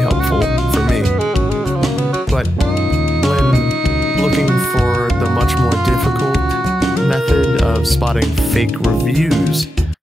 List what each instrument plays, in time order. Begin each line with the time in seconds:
Already playing: tenor saxophone D#4
0.09 fretless electric bass C#2, tine electric piano A#2 D#3 G#3 C#4 F#4, tenor saxophone F4, kick, ride
0.20 tenor saxophone F#4
0.27 ride
0.31 tenor saxophone F4
0.40 fretless electric bass B1, tenor saxophone D#4, kick, hi-hat pedal, high conga
0.58 tenor saxophone F4, snare, ride
0.72 fretless electric bass C#2, tenor saxophone F#4, snare, ride
0.86 tine electric piano A#2 D#3 G#3 C#4 F#4, tenor saxophone D#4, kick, ride
1.02 fretless electric bass F#2, tenor saxophone B3, hi-hat pedal, high conga, low conga
1.19 tenor saxophone G#3, muted fretless electric bass stroke, ride
1.34 fretless electric bass G#1, tine electric piano A#2 D#3 G#3 C#4 F#4, tenor saxophone F#3, kick, ride
1.50 tenor saxophone G#3, ride
1.64 fretless electric bass C#3, tenor saxophone F#3, tine electric piano G#4, hi-hat pedal, high conga
1.76 tenor saxophone F3
1.80 tine electric piano A#2 D#3 G#3 C#4 F#4, snare, ride, low conga
1.86 tenor saxophone A#3
1.97 fretless electric bass C#3, tenor saxophone B3, ride
2.12 tenor saxophone F#3, tine electric piano C#4 F4, muted fretless electric bass stroke, ride
2.27 fretless electric bass D#2, kick, hi-hat pedal, high conga, low conga
2.43 fretless electric bass F2, ride, high conga
2.57 fretless electric bass F#2, tine electric piano A#2 D#3 G#3 C#4 F4, tenor saxophone D#4, kick
2.61 ride
2.77 ride
2.90 fretless electric bass D#2, hi-hat pedal, high conga
3.08 ride
3.22 fretless electric bass F#2, tenor saxophone C#4, snare, ride
3.36 tine electric piano A#2 D#3 G#3 C#4 F4, kick, ride
3.53 fretless electric bass A#2, tenor saxophone D#4, hi-hat pedal, high conga, low conga
3.70 muted fretless electric bass stroke, ride
3.83 fretless electric bass C#2, tine electric piano A#2 D#3 G#3 C#4 F#4, kick, ride
4.02 ride
4.14 fretless electric bass F#3, tine electric piano F4, snare, hi-hat pedal, high conga
4.29 tine electric piano A#2 D#3 G#3 C#4 F4, snare, ride, low conga
4.47 fretless electric bass F#3, tenor saxophone F#4, ride
4.63 tine electric piano G#4, muted fretless electric bass stroke, ride
4.77 fretless electric bass F#2, kick, hi-hat pedal, high conga, low conga
4.94 ride, high conga
5.08 fretless electric bass F#2, tine electric piano A#2 D#3 G#3 C#4 F5, tenor saxophone F#4, kick, ride
5.25 ride
5.40 fretless electric bass D#2, kick, hi-hat pedal, high conga
5.57 snare, ride
5.71 fretless electric bass F#2, tenor saxophone F4, snare, ride
5.87 tine electric piano A#2 D#3 G#3 C#4 F4, kick, ride
6.03 fretless electric bass A#2, tenor saxophone F#4, snare, hi-hat pedal, high conga, low conga
6.18 muted fretless electric bass stroke, snare, ride
6.33 fretless electric bass C#2, tine electric piano A#2 D#3 G#3 C#4 F4, kick, ride
6.51 ride
6.64 fretless electric bass F#3, hi-hat pedal, high conga
6.80 tine electric piano A#2 D#3 G#3 C#4 F4, snare, ride, low conga
6.96 fretless electric bass F#3, tenor saxophone A#4, snare, ride
7.12 tine electric piano F4, muted fretless electric bass stroke, ride
7.27 fretless electric bass D#2, tine electric piano A#2 D#3 G#3 C#4 F4, kick, hi-hat pedal, low conga
7.43 ride, high conga
7.58 fretless electric bass D#2, kick, ride
7.75 ride
7.89 fretless electric bass C#2, hi-hat pedal, high conga
8.07 ride
8.20 fretless electric bass D#2, snare, ride
8.37 tine electric piano A#2 D#3 G#3 C#4 D#4, kick, ride
8.51 fretless electric bass G#2, snare, hi-hat pedal, high conga, low conga
8.67 muted fretless electric bass stroke, ride
8.84 fretless electric bass A#1, tine electric piano A#2 D#3 G#3 C#4 F4, kick, ride
9.00 ride
9.14 fretless electric bass D#3, tine electric piano F4, hi-hat pedal, high conga
9.30 tine electric piano A#2 D#3 G#3 C#4 F4, snare, ride, low conga
9.45 fretless electric bass D#3, ride
9.61 tine electric piano C#4 D#4, muted fretless electric bass stroke, ride
9.77 fretless electric bass D#2, kick, hi-hat pedal, high conga, low conga